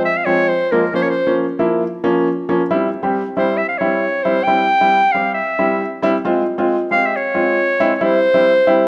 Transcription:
0.05 E5
0.17 F5
0.25 F3 G#3 C4 C#5
0.48 C5
0.72 F3 G#3 A#3 A#4
0.94 F3 A#3 C#4 C5
1.02 C#5
1.09 C5
1.27 F3 A#3 C#4
1.59 F3 A#3 E4
2.04 F3 A#3 C#4
2.49 F3 A#3 C#4
2.71 G3 C4 E4
3.03 G3 C4 G4
3.37 G3 C4 E4 C5
3.57 E5
3.68 F5
3.78 G3 C4 E4 C#5
4.23 G3 C4 E4 C5
4.43 G3 E4 G5
4.48 C4
4.81 G3 C4 E4
5.12 G3 C4 G4 F5
5.34 E5
5.59 G3 C4 E4
6.02 G3 C4 E4
6.25 G#3 C4 F4
6.58 G#3 C4 F4
6.91 G#3 C4 G4 F5
7.06 E5
7.16 C#5
7.34 G#3 C4 F4
7.80 G#3 C4 E4
7.96 C#5
8.01 G3 C4 E4 C5
8.34 G3 C4 E4
8.67 G3 C4 E4

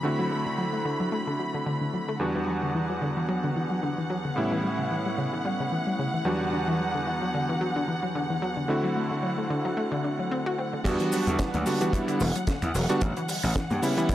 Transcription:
Already playing: B5
0.03 D3 A3 C4 E4 F#4
0.19 F#3
0.31 A3
0.46 D3
0.58 F#3
0.73 A3
0.85 D3
1.00 F#3
1.12 A3
1.27 D3
1.39 F#3
1.55 D3
1.66 D3
1.81 D3
1.94 F#3
2.09 A3
2.19 E2 D3 G3 B3 D4 F#4 F#5
2.36 E3
2.48 F#3
2.63 D3
2.75 E3
2.90 F#3
3.02 D3
3.17 E3
3.29 F#3
3.44 D3
3.56 E3
3.71 F#3
3.83 D3
3.98 E3
4.10 F#3
4.25 D3
4.36 A2 C#3 G3 B3 C#4 E4
4.52 E3
4.64 G3
4.79 C#3
4.91 E3
5.06 G3
5.18 C#3
5.33 E3
5.45 G3
5.60 C#3
5.72 E3
5.87 G3
5.99 C#3
6.14 E3
6.25 E2 F#3 G3 B3 D4 F#4
6.41 D3
6.53 D3
6.68 E3
6.80 F#3
6.95 D3
7.07 E3
7.22 F#3
7.34 D3
7.49 E3
7.61 F#3
7.76 D3
7.88 E3
8.03 F#3
8.15 D3
8.30 E3
8.42 F#3
8.57 D3
8.68 D3 A3 C4 E4 F#4
8.84 F#3
8.96 A3
9.11 D3
9.23 F#3
9.38 A3
9.50 D3
9.65 F#3
9.77 A3
9.92 D3
10.04 D4
10.19 F#3
10.31 C4
10.46 F#4
10.59 C4
10.73 D3
10.84 E2 D3 G3 B3 D4 F#4 F#5, kick, closed hi-hat, crash, maracas, shaker
11.00 E3, closed hi-hat, maracas
11.12 F#3, open hi-hat, maracas, shaker
11.27 E2 D3, closed hi-hat, maracas, shaker
11.39 E3, kick, snare, closed hi-hat, maracas, shaker
11.54 D2 F#3, closed hi-hat, high conga, maracas
11.66 D3 G3 B3 D4 F#4, open hi-hat, maracas, shaker
11.81 E3 G3 B3 D4 F#4, closed hi-hat, maracas, shaker
11.93 F#3 G3 B3 D4 E4, kick, closed hi-hat, maracas, shaker
12.08 D3, finger snap, closed hi-hat, shaker, maracas
12.20 E1 E3, open hi-hat, high conga, maracas, shaker
12.35 F#3, closed hi-hat, maracas, shaker
12.47 D3, kick, snare, closed hi-hat, shaker, maracas
12.62 E2 E3, finger snap, closed hi-hat, maracas
12.75 E1 F#3, open hi-hat, shaker, maracas
12.89 D3 G3 B3 D4 F#4, closed hi-hat, maracas, shaker
13.01 A1 C#3, kick, closed hi-hat, maracas
13.17 E3, closed hi-hat, maracas
13.28 G3, open hi-hat, maracas, shaker
13.43 A1 C#3, finger snap, open hi-hat, shaker, maracas
13.56 E3, kick, snare, closed hi-hat, shaker, maracas
13.70 G2 G3, closed hi-hat, high conga, maracas
13.82 C#3 G3 B3 C#4 E4, open hi-hat, shaker, maracas
13.97 E3 G3 B3 C#4 E4, closed hi-hat, shaker, maracas
14.09 G3 B3 C#4 E4, kick, closed hi-hat, shaker, maracas

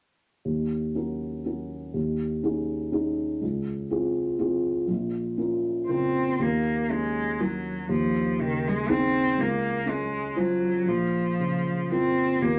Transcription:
0.45 D#2
0.95 C#4 F#4 A#4
1.46 C#4 F#4 A#4
1.94 D#2
2.43 C#4 D#4 G#4
2.92 C#4 D#4 G#4
3.41 C#2
3.90 C4 F4 G#4
4.39 C4 F4 G#4
4.88 A#1
5.38 C#4 F4 A#4
5.88 C#3 C4 F4 A#4
6.39 D#2 A#3
6.90 G#3 C#4
7.41 F#3 F#4 A#4
7.89 D#2 F3
8.39 C#3 D#3
8.67 G#3
8.89 C4 D#4 G#4
9.38 C#2 A#3
9.86 G#3 C#4
10.36 F#3 F4 C5
10.86 A#1 F3
11.40 C#3
11.91 C4 F4 A#4
12.41 D#2 A#3

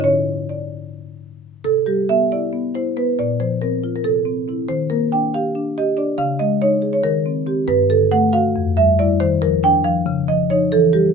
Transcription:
0.00 D3 C#4 E4 C#5
0.49 D5
1.64 C3 A4
1.86 G3 G4
2.09 B3 E5
2.32 E4 D5
2.53 B3
2.75 E4 C5
2.97 B3 B4
3.19 A#2 D5
3.40 F3 C5
3.62 C4 A#4
3.84 F4
3.96 A#4
4.04 C3 A4
4.25 C4
4.48 C4 E4
4.68 D#3 C5
4.90 A#3 A#4
5.12 D4 G5
5.34 G4 F5
5.55 D4
5.78 G4 D#5
5.97 D4 D5
6.18 C#3 F5
6.39 G#3 D#5
6.62 D#4 C#5
6.82 G#4
6.93 C#5
7.03 D#3 A#4
7.26 C4
7.47 C4 G4
7.68 G2 B4
7.90 D3 A4
8.12 A3 F#5
8.33 F#4 F5
8.56 F2
8.77 G3 E5
8.99 G3 E4 D5
9.20 D#3 C5
9.42 F3 A#4
9.63 D4 G5
9.84 F3 F5
10.06 C#3
10.28 F3 D#5
10.50 F3 D#4 C#5
10.72 E3 A4
10.93 G3 G4

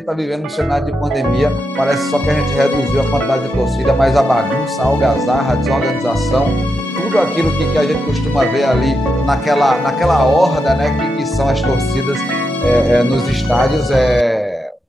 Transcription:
Already playing: G#3 E4 F#4 D5
0.12 muted clean electric guitar stroke
0.44 F#4 G#4 D5
0.53 D#5
0.59 E1 E4 F#4 G#4 E5
0.79 G#4 D5
0.92 G#1 C#5 F#5, muted clean electric guitar stroke
1.10 F#4 G#4 D5 E5 G#5
1.24 A1 C#3 F#3 A3 B3 C#4 F#4 B4 C#5 C#6
1.58 muted clean electric guitar stroke
1.75 C#4 F#4 B4
1.89 C#4 F#4 B4 C#5
2.23 F#1, muted clean electric guitar stroke
2.40 C#4 F#4 B4
2.55 B3 B4, muted clean electric guitar stroke
2.73 C#4 F#4 B4, muted fingered electric bass stroke
2.88 A1
3.06 A3 A4, muted clean electric guitar stroke
3.21 C#4 E4 F#4 B4 E5
3.39 muted clean electric guitar stroke
3.52 B1 D3 E3 F#3 A3 D4 A4 B4 A5
3.85 B1 C#4 D4 A4 B4 C#5
4.04 muted clean electric guitar stroke
4.18 muted clean electric guitar stroke
4.36 D4 A4 C#5
4.50 C#4 D4 A4 B4 C#5
4.84 D2, muted clean electric guitar stroke
5.01 D4 A4 C#5
5.15 F#3 A3 B3 D4 B4, muted clean electric guitar stroke
5.34 muted clean electric guitar stroke, muted fingered electric bass stroke
5.49 D2
5.66 D4 A4 B4 D5
5.81 D4 E4 A4 B4 C#5 E5 B5
6.14 G#1, muted clean electric guitar stroke
6.31 D4 A4 C#5
6.45 A1 C#3 F#3 B3 C#4 F#4 B4 C#5 C#6
6.79 muted clean electric guitar stroke
6.96 C#4 F#4 B4
7.11 C#4 F#4 B4
7.44 F#1, muted clean electric guitar stroke
7.61 C#4 F#4 B4
7.76 F#3 B3 C#4, muted clean electric guitar stroke
7.94 C#4 F#4 B4, muted fingered electric bass stroke
8.09 A1 B4 B5
8.27 muted clean electric guitar stroke
8.40 C#4 E4 F#4 B4 E5
8.59 muted clean electric guitar stroke
8.72 B1 D3 E3 F#3 A3 D4 A4 B4 A5
8.93 muted clean electric guitar stroke
9.06 B1 C#4 D4 A4 B4 C#5
9.24 muted clean electric guitar stroke
9.39 muted clean electric guitar stroke
9.56 D4 A4 C#5
9.64 A#4
9.70 B3 D4 A4 B4
10.03 D2, muted clean electric guitar stroke
10.20 D4 A4 C#5 D5
10.35 muted clean electric guitar stroke
10.53 muted clean electric guitar stroke, muted fingered electric bass stroke
10.68 D2
10.84 D4 A4 B4
10.99 D4 E4 A4 C#5 E5
11.32 G#1, muted clean electric guitar stroke
11.50 D4 A4 C#5
11.64 A1 C#3 F#3 B3 C#4 F#4 B4 C#5 F#5 C#6
11.82 muted clean electric guitar stroke
11.98 muted clean electric guitar stroke
12.15 C#4 F#4 B4
12.29 C#4 E4 F#4 B4 E5
12.61 F#1 C#4 C#5, muted clean electric guitar stroke
12.79 C#4 F#4 B4
13.12 C#4 F#4 B4, muted fingered electric bass stroke
13.27 A1 F#5 F#6
13.45 muted clean electric guitar stroke
13.52 C5
13.59 C#3 C#4 F#4 B4 C#5
13.77 muted clean electric guitar stroke
13.91 B1 B2 E3 A3 D4 A4 B4 D5 D6

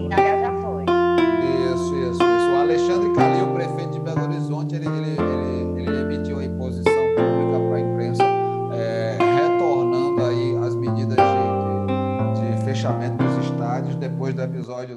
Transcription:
Already playing: F2 F3 A3 D4 A4
0.18 G4
0.88 F4
1.18 E4
2.20 F4
3.17 C3 D#3 A#3 D4 G4
4.16 D3
4.86 D#3
5.18 F2 F3 A3 D4
5.87 A3 D4
6.86 A4
7.17 A#2 F3 A3 C4
8.20 G4
9.20 F4
10.18 A#2
10.87 A2
11.18 G2 G3 A#3 C4 G4
11.88 C4
12.19 A2
12.89 A#2
13.19 C3 E3 A#3 D4

